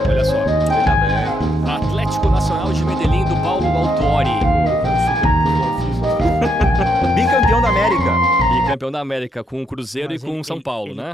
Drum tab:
SD |-oo-oooo--ooo-o-o-o-o-|-oo-oooo--ooo-o-o-o-o-|--o-oooo--ooo-o-o-o-o-|-oooo-o---ooooo-oooooo|
BD |o-------o---------o---|o-------o---------o---|o-------o---------o---|o-------o---------o---|